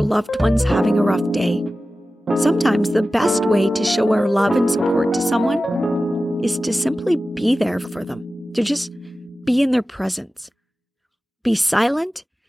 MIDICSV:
0, 0, Header, 1, 3, 480
1, 0, Start_track
1, 0, Key_signature, -4, "major"
1, 0, Tempo, 631579
1, 540, Time_signature, 4, 2, 24, 8
1, 9104, End_track
2, 0, Start_track
2, 0, Title_t, "Tine electric piano"
2, 0, Program_c, 0, 4
2, 219, Note_on_c, 0, 72, 63
2, 297, Note_off_c, 0, 72, 0
2, 303, Note_on_c, 0, 74, 70
2, 451, Note_off_c, 0, 74, 0
2, 457, Note_on_c, 0, 71, 57
2, 526, Note_on_c, 0, 53, 88
2, 535, Note_on_c, 0, 58, 81
2, 541, Note_on_c, 0, 61, 82
2, 549, Note_on_c, 0, 63, 84
2, 555, Note_on_c, 0, 68, 85
2, 685, Note_off_c, 0, 71, 0
2, 1253, Note_off_c, 0, 53, 0
2, 1257, Note_off_c, 0, 58, 0
2, 1260, Note_off_c, 0, 61, 0
2, 1264, Note_off_c, 0, 63, 0
2, 1267, Note_off_c, 0, 68, 0
2, 1726, Note_on_c, 0, 53, 76
2, 1731, Note_on_c, 0, 58, 67
2, 1737, Note_on_c, 0, 61, 68
2, 1746, Note_on_c, 0, 63, 79
2, 1752, Note_on_c, 0, 68, 93
2, 2291, Note_off_c, 0, 53, 0
2, 2294, Note_off_c, 0, 58, 0
2, 2297, Note_off_c, 0, 61, 0
2, 2301, Note_off_c, 0, 63, 0
2, 2304, Note_off_c, 0, 68, 0
2, 2445, Note_on_c, 0, 55, 83
2, 2452, Note_on_c, 0, 57, 63
2, 2461, Note_on_c, 0, 62, 79
2, 2466, Note_on_c, 0, 65, 76
2, 2473, Note_on_c, 0, 69, 96
2, 2500, Note_on_c, 0, 58, 68
2, 2521, Note_off_c, 0, 57, 0
2, 2943, Note_on_c, 0, 77, 46
2, 2947, Note_off_c, 0, 69, 0
2, 3091, Note_off_c, 0, 77, 0
2, 3095, Note_on_c, 0, 74, 57
2, 3172, Note_off_c, 0, 55, 0
2, 3175, Note_off_c, 0, 74, 0
2, 3176, Note_on_c, 0, 72, 60
2, 3180, Note_off_c, 0, 62, 0
2, 3183, Note_off_c, 0, 65, 0
2, 3200, Note_off_c, 0, 58, 0
2, 3328, Note_off_c, 0, 72, 0
2, 3333, Note_on_c, 0, 70, 47
2, 3397, Note_on_c, 0, 54, 83
2, 3403, Note_on_c, 0, 58, 70
2, 3412, Note_on_c, 0, 61, 74
2, 3419, Note_on_c, 0, 64, 76
2, 3427, Note_on_c, 0, 68, 96
2, 3563, Note_off_c, 0, 70, 0
2, 3615, Note_off_c, 0, 54, 0
2, 3619, Note_off_c, 0, 58, 0
2, 3623, Note_off_c, 0, 61, 0
2, 3626, Note_off_c, 0, 64, 0
2, 3630, Note_off_c, 0, 68, 0
2, 3640, Note_on_c, 0, 54, 75
2, 3648, Note_on_c, 0, 58, 65
2, 3655, Note_on_c, 0, 61, 71
2, 3661, Note_on_c, 0, 64, 70
2, 3669, Note_on_c, 0, 70, 80
2, 3892, Note_on_c, 0, 78, 57
2, 4048, Note_on_c, 0, 82, 63
2, 4124, Note_off_c, 0, 78, 0
2, 4128, Note_on_c, 0, 76, 64
2, 4208, Note_off_c, 0, 54, 0
2, 4212, Note_off_c, 0, 58, 0
2, 4216, Note_off_c, 0, 61, 0
2, 4219, Note_off_c, 0, 64, 0
2, 4223, Note_off_c, 0, 70, 0
2, 4283, Note_off_c, 0, 76, 0
2, 4286, Note_on_c, 0, 73, 58
2, 4316, Note_on_c, 0, 53, 75
2, 4343, Note_on_c, 0, 58, 69
2, 4353, Note_off_c, 0, 82, 0
2, 4374, Note_on_c, 0, 60, 65
2, 4404, Note_on_c, 0, 63, 69
2, 4432, Note_on_c, 0, 68, 79
2, 4520, Note_off_c, 0, 73, 0
2, 7273, Note_off_c, 0, 53, 0
2, 7300, Note_off_c, 0, 58, 0
2, 7332, Note_off_c, 0, 60, 0
2, 7361, Note_off_c, 0, 63, 0
2, 7389, Note_off_c, 0, 68, 0
2, 9104, End_track
3, 0, Start_track
3, 0, Title_t, "Upright bass"
3, 0, Program_c, 1, 32
3, 301, Note_on_c, 1, 36, 89
3, 511, Note_off_c, 1, 36, 0
3, 9104, End_track
0, 0, End_of_file